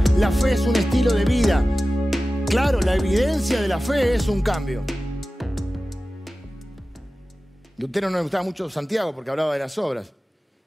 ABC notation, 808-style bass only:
X:1
M:4/4
L:1/8
Q:"Swing 16ths" 1/4=174
K:F#m
V:1 name="808-style bass" clef=bass
C,,4- C,, B,,,3 | C,,6 C,,2- | C,, C,,6 B,,, | F,,,6 z F,,- |
F,,4- F,, E,,,3 | F,,,6 F,,,2- | F,,, C,,2 F,,3 F,,,2 |]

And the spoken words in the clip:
La fe es un estilo de vida. Claro, la evidencia de la fe es un cambio. Lutero no le gustaba mucho Santiago porque hablaba de las obras.